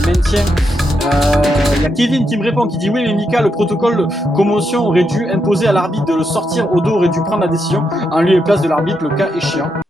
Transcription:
0.00 0.11 E1 medium
0.00 1.86 E3 medium
0.00 1.89 D4 medium
0.00 closed hi-hat medium
0.00 high woodblock soft
0.04 maracas soft
0.14 0.21 F3 medium
0.14 kick loud
0.14 closed hi-hat medium
0.14 maracas soft
0.25 0.32 E1 medium
0.25 0.32 E3 medium
0.25 high woodblock medium
0.25 maracas soft
0.36 0.43 E1 loud
0.36 0.40 G3 medium
0.36 open hi-hat loud
0.36 maracas medium
0.47 0.54 E1 medium
0.47 0.57 F3 medium
0.47 closed hi-hat medium
0.47 maracas soft
0.58 kick loud
0.58 snare loud
0.58 closed hi-hat medium
0.58 high woodblock soft
0.58 maracas medium
0.69 0.75 E1 medium
0.69 maracas soft
0.79 0.86 E1 loud
0.79 0.92 D3 loud
0.79 open hi-hat loud
0.79 high woodblock medium
0.79 maracas medium
0.89 0.97 E1 medium
0.89 0.97 E3 loud
0.89 closed hi-hat medium
0.89 maracas soft
1.01 1.08 F4 loud
1.01 closed hi-hat medium
1.01 maracas medium
1.11 1.19 G1 medium
1.11 1.18 E3 medium
1.11 snare soft
1.11 open hi-hat medium
1.11 high woodblock soft
1.11 maracas soft
1.22 1.29 G1 loud
1.22 open hi-hat loud
1.22 maracas loud
1.33 1.40 G1 medium
1.33 1.46 E4 medium
1.33 closed hi-hat medium
1.33 high woodblock medium
1.33 maracas soft
1.44 1.51 E3 medium
1.44 snare medium
1.44 closed hi-hat medium
1.44 maracas medium
1.55 1.62 G1 medium
1.55 1.59 G3 loud
1.55 snare medium
1.55 maracas soft
1.65 1.73 G1 loud
1.65 1.70 E4 medium
1.65 open hi-hat loud
1.65 high woodblock soft
1.65 maracas loud
1.73 1.83 G1 medium
1.73 1.80 E3 loud
1.73 snare loud
1.73 closed hi-hat medium
1.73 maracas soft
1.87 1.94 E3 loud
1.87 9.82 E3 medium
1.87 5.35 B3 medium
1.87 closed hi-hat medium
1.98 2.05 E3 loud
2.09 2.15 E3 loud
2.09 closed hi-hat medium
2.20 2.32 D3 loud
2.20 closed hi-hat medium
2.30 2.34 E4 loud
2.30 closed hi-hat medium
2.52 2.59 D3 loud
2.52 closed hi-hat medium
2.63 2.69 E4 medium
2.63 closed hi-hat medium
2.73 2.77 E3 medium
2.73 closed hi-hat medium
2.84 2.91 E3 medium
2.95 closed hi-hat medium
3.06 3.16 F3 medium
3.06 closed hi-hat medium
3.17 3.21 F3 medium
3.17 closed hi-hat medium
3.27 3.31 E3 loud
3.38 3.45 D3 loud
3.38 closed hi-hat medium
3.49 closed hi-hat medium
3.60 3.67 F3 medium
3.60 closed hi-hat medium
3.71 3.77 E3 medium
3.81 3.85 G3 medium
3.81 closed hi-hat medium
3.92 4.02 F3 medium
3.92 closed hi-hat medium
4.03 4.10 E3 medium
4.03 closed hi-hat medium
4.25 4.37 D3 loud
4.25 closed hi-hat loud
4.35 4.42 E3 loud
4.35 closed hi-hat medium
4.46 4.53 F4 loud
4.46 closed hi-hat medium
4.57 4.64 E3 medium
4.68 closed hi-hat medium
4.79 4.89 F3 medium
4.79 closed hi-hat medium
4.89 4.96 E3 medium
4.89 closed hi-hat medium
5.00 5.07 F3 medium
5.11 5.18 D3 loud
5.11 closed hi-hat medium
5.22 closed hi-hat medium
5.33 5.39 E3 loud
5.33 8.80 E4 medium
5.33 closed hi-hat medium
5.43 5.50 E3 loud
5.54 5.61 E3 loud
5.54 closed hi-hat medium
5.65 5.77 D3 loud
5.65 closed hi-hat medium
5.76 5.80 E4 loud
5.76 closed hi-hat medium
5.97 6.04 D3 loud
5.97 closed hi-hat medium
6.08 6.15 E4 medium
6.08 closed hi-hat medium
6.19 6.23 E3 medium
6.19 closed hi-hat medium
6.30 6.36 E3 medium
6.40 closed hi-hat medium
6.51 6.61 F3 medium
6.51 closed hi-hat medium
6.62 6.66 F3 medium
6.62 closed hi-hat medium
6.73 6.77 E3 loud
6.84 6.90 D3 loud
6.84 closed hi-hat medium
6.94 closed hi-hat medium
7.05 7.12 F3 medium
7.05 closed hi-hat medium
7.16 7.23 E3 medium
7.27 7.31 G3 medium
7.27 closed hi-hat medium
7.38 7.48 F3 medium
7.38 closed hi-hat medium
7.48 7.55 E3 medium
7.48 closed hi-hat medium
7.70 7.82 D3 loud
7.70 closed hi-hat medium
7.81 7.87 E3 loud
7.81 closed hi-hat medium
7.91 7.98 F4 loud
7.91 closed hi-hat medium
8.02 8.09 E3 medium
8.13 closed hi-hat medium
8.24 8.34 F3 medium
8.24 closed hi-hat medium
8.35 8.41 E3 medium
8.35 closed hi-hat medium
8.45 8.52 F3 medium
8.56 8.63 D3 loud
8.56 closed hi-hat medium
8.67 closed hi-hat medium
8.78 8.84 E3 loud
8.78 9.82 B3 medium
8.78 8.96 B4 loud
8.78 closed hi-hat medium
8.78 maracas medium
8.89 8.95 E3 loud
8.89 maracas soft
8.99 closed hi-hat medium
8.99 maracas medium
9.10 9.22 D3 loud
9.10 9.29 G4 medium
9.10 closed hi-hat medium
9.10 maracas soft
9.21 9.25 E4 loud
9.21 closed hi-hat medium
9.21 maracas soft
9.32 maracas soft
9.42 9.49 D3 loud
9.42 9.61 B4 medium
9.42 closed hi-hat medium
9.42 maracas medium
9.53 9.60 E4 medium
9.53 closed hi-hat medium
9.53 maracas soft
9.64 9.68 E3 medium
9.64 closed hi-hat medium
9.64 maracas medium
9.75 9.82 E3 medium
9.75 9.82 B4 medium
9.75 maracas soft

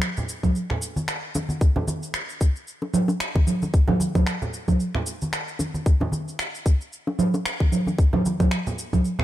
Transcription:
0.02 finger snap medium
0.02 shaker soft
0.17 low conga medium
0.17 shaker soft
0.29 shaker medium
0.43 kick medium
0.43 low conga medium
0.43 shaker soft
0.55 shaker soft
0.70 finger snap soft
0.70 low conga medium
0.82 shaker medium
0.96 high conga medium
0.96 shaker soft
1.08 finger snap loud
1.08 shaker soft
1.35 high bongo medium
1.35 high conga medium
1.35 shaker medium
1.49 high conga medium
1.49 shaker soft
1.61 kick loud
1.61 shaker soft
1.76 high bongo medium
1.76 high conga medium
1.76 low conga medium
1.88 high conga medium
1.88 shaker medium
2.03 shaker soft
2.14 finger snap medium
2.14 shaker soft
2.29 shaker soft
2.41 kick loud
2.41 shaker medium
2.56 shaker soft
2.68 shaker soft
2.82 high bongo medium
2.94 low conga medium
2.94 shaker medium
3.08 high bongo medium
3.08 shaker soft
3.20 finger snap loud
3.20 shaker soft
3.35 kick loud
3.35 high conga medium
3.47 low conga medium
3.47 shaker medium
3.62 high bongo soft
3.62 high conga medium
3.62 shaker soft
3.74 kick loud
3.74 shaker soft
3.88 high bongo medium
3.88 high conga medium
3.88 low conga medium
4.00 high conga medium
4.00 shaker medium
4.15 kick medium
4.15 low conga medium
4.15 shaker soft
4.27 finger snap medium
4.27 shaker soft
4.42 low conga medium
4.42 shaker soft
4.53 shaker medium
4.68 kick medium
4.68 low conga medium
4.68 shaker soft
4.80 shaker soft
4.95 finger snap soft
4.95 low conga medium
5.06 shaker medium
5.22 high conga medium
5.22 shaker soft
5.33 finger snap loud
5.33 shaker soft
5.48 shaker soft
5.59 high bongo medium
5.59 high conga medium
5.59 shaker medium
5.74 high conga medium
5.74 shaker soft
5.86 kick loud
5.86 shaker soft
6.00 high bongo medium
6.00 high conga medium
6.00 low conga medium
6.12 high conga medium
6.12 shaker medium
6.28 shaker soft
6.39 finger snap medium
6.39 shaker soft
6.55 shaker soft
6.66 kick loud
6.66 shaker medium
6.81 shaker soft
6.93 shaker soft
7.07 high bongo medium
7.19 low conga medium
7.19 shaker medium
7.34 high bongo medium
7.34 shaker soft
7.46 finger snap medium
7.46 shaker soft
7.60 kick loud
7.60 high conga medium
7.72 low conga medium
7.72 shaker medium
7.87 high bongo soft
7.87 high conga medium
7.87 shaker soft
7.99 kick loud
7.99 shaker soft
8.13 high bongo medium
8.13 high conga medium
8.13 low conga medium
8.26 high conga medium
8.26 shaker medium
8.40 kick medium
8.40 low conga medium
8.40 shaker soft
8.51 finger snap medium
8.51 shaker soft
8.67 low conga medium
8.67 shaker soft
8.79 shaker medium
8.93 kick medium
8.93 low conga medium
8.93 shaker soft
9.05 shaker soft
9.19 finger snap soft
9.19 low conga medium

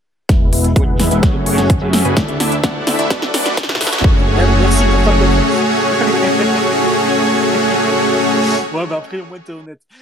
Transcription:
0.29 0.50 E1 medium
0.29 0.50 G#3 medium
0.29 0.50 B3 medium
0.29 0.50 E4 medium
0.29 0.50 B4 medium
0.29 0.50 E5 medium
0.29 kick loud
0.29 snare soft
0.29 closed hi-hat medium
0.53 0.74 E1 loud
0.53 0.67 G#3 medium
0.53 0.67 B3 medium
0.53 0.67 E4 medium
0.53 0.67 B4 medium
0.53 0.67 E5 medium
0.53 open hi-hat loud
0.64 closed hi-hat medium
0.76 0.97 E1 loud
0.76 0.97 G#3 loud
0.76 0.97 B3 medium
0.76 0.97 E4 medium
0.76 0.97 B4 medium
0.76 0.97 F#5 loud
0.76 kick loud
0.76 closed hi-hat medium
0.99 1.09 E2 loud
0.99 1.08 G#3 medium
0.99 1.08 B3 medium
0.99 1.08 E4 medium
0.99 1.08 B4 medium
0.99 1.08 E5 medium
0.99 snare medium
0.99 open hi-hat medium
1.11 1.21 E1 loud
1.11 1.20 G#3 medium
1.11 1.20 B3 medium
1.11 1.20 E4 medium
1.11 1.20 B4 medium
1.11 1.20 E5 loud
1.11 closed hi-hat medium
1.23 1.44 F#1 medium
1.23 1.43 A3 loud
1.23 1.43 C#4 medium
1.23 1.43 G#4 medium
1.23 1.43 C#5 loud
1.23 kick loud
1.23 snare medium
1.23 closed hi-hat medium
1.46 1.79 F#1 loud
1.46 1.69 A3 medium
1.46 1.69 C#4 medium
1.46 1.69 F#4 medium
1.46 1.69 G#4 medium
1.46 1.69 C#5 loud
1.46 open hi-hat loud
1.58 snare medium
1.58 closed hi-hat medium
1.70 kick loud
1.70 closed hi-hat medium
1.81 2.03 F#2 medium
1.81 2.02 A3 medium
1.81 2.02 C#4 medium
1.81 2.02 F#4 medium
1.81 2.02 G#4 medium
1.81 2.02 E5 loud
1.93 snare medium
1.93 open hi-hat medium
2.05 2.14 F#1 loud
2.05 2.14 A3 medium
2.05 2.14 C#4 medium
2.05 2.14 F#4 medium
2.05 2.14 G#4 medium
2.05 2.14 B4 medium
2.05 closed hi-hat medium
2.17 2.38 D2 loud
2.17 2.37 A3 medium
2.17 2.37 D4 medium
2.17 2.37 E4 medium
2.17 2.37 D5 medium
2.17 2.37 E5 medium
2.17 kick loud
2.17 snare medium
2.17 closed hi-hat medium
2.28 closed hi-hat soft
2.40 2.61 D2 loud
2.40 2.54 A3 medium
2.40 2.54 D4 medium
2.40 2.54 E4 medium
2.40 2.54 D5 medium
2.40 2.54 E5 medium
2.40 snare medium
2.40 open hi-hat loud
2.52 closed hi-hat medium
2.64 2.85 D2 loud
2.64 2.84 A3 loud
2.64 2.84 D4 medium
2.64 2.84 E4 medium
2.64 2.84 D5 medium
2.64 2.84 F#5 loud
2.64 kick loud
2.64 snare medium
2.64 closed hi-hat medium
2.87 2.96 D2 loud
2.87 2.96 A3 medium
2.87 2.96 D4 medium
2.87 2.96 E4 medium
2.87 2.96 D5 medium
2.87 2.96 E5 medium
2.87 snare medium
2.87 open hi-hat medium
2.99 3.08 D2 loud
2.99 3.08 A3 medium
2.99 3.08 D4 medium
2.99 3.08 E4 medium
2.99 3.08 D5 medium
2.99 3.08 E5 loud
2.99 closed hi-hat medium
3.10 3.32 B1 loud
3.10 3.30 B4 medium
3.10 kick loud
3.10 snare medium
3.10 closed hi-hat medium
3.22 snare medium
3.34 3.67 B1 loud
3.34 3.56 A3 medium
3.34 3.56 D4 medium
3.34 3.56 F#4 medium
3.34 3.56 B4 medium
3.34 3.56 D5 loud
3.34 snare loud
3.34 open hi-hat loud
3.46 snare medium
3.46 closed hi-hat medium
3.57 kick loud
3.57 snare loud
3.57 closed hi-hat medium
3.63 snare medium
3.69 3.90 B1 loud
3.69 3.90 A3 medium
3.69 3.90 D4 medium
3.69 3.90 F#4 medium
3.69 3.90 B4 medium
3.69 3.90 E5 loud
3.69 snare loud
3.75 snare loud
3.81 snare loud
3.81 open hi-hat loud
3.87 snare loud
3.93 4.02 B1 loud
3.93 4.01 A3 medium
3.93 4.02 D4 medium
3.93 4.02 F#4 medium
3.93 4.01 B4 medium
3.93 4.02 C#5 medium
3.93 snare medium
3.93 closed hi-hat medium
3.98 snare loud
4.04 5.41 F#1 loud
4.04 8.55 A3 medium
4.04 8.55 C#4 medium
4.04 8.55 F#4 medium
4.04 8.55 G#4 medium
4.04 8.55 C#5 medium
4.04 kick loud

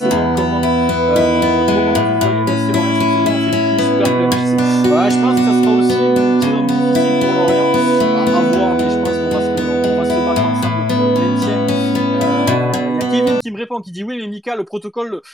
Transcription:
0.00 0.12 C#3 medium
0.00 0.16 A3 medium
0.00 0.37 B3 medium
0.00 0.63 E4 medium
0.11 1.95 E2 medium
0.37 0.89 B3 medium
0.63 1.15 E4 medium
0.89 1.42 B3 medium
1.16 2.73 E4 medium
1.42 2.24 B3 medium
1.68 2.00 G#3 medium
1.95 2.20 A2 medium
2.21 4.05 A2 medium
2.47 2.99 C#4 medium
2.74 3.25 E4 medium
3.00 3.51 C#4 medium
3.26 4.11 E4 medium
3.53 4.11 C#4 medium
3.78 5.89 B3 medium
4.05 4.30 B2 medium
4.32 6.42 B2 medium
4.58 5.09 D4 medium
4.84 5.36 F#4 medium
5.10 5.62 D4 medium
5.37 6.47 F#4 medium
5.63 6.15 D4 medium
5.89 6.69 B3 medium
6.16 6.48 D4 medium
6.42 8.52 C#3 medium
6.69 7.21 B3 medium
6.95 7.48 E4 medium
7.21 7.74 B3 medium
7.48 10.09 E4 medium
7.74 8.26 B3 medium
8.00 8.58 A3 medium
8.27 9.05 B3 medium
8.53 10.37 E2 medium
8.79 9.30 G#3 soft
9.05 9.57 B3 medium
9.31 9.82 G#3 soft
9.57 10.65 B3 medium
9.84 10.42 G#3 medium
10.10 12.21 E4 medium
10.36 10.61 A2 medium
10.62 12.47 A2 medium
10.89 11.42 B3 medium
11.16 11.67 C#4 medium
11.42 11.95 B3 medium
11.68 12.53 C#4 medium
11.95 13.00 B3 medium
12.21 12.53 E4 medium
12.47 12.72 B2 medium
12.74 13.40 B2 medium
13.01 13.40 B3 medium
13.27 13.40 D4 medium

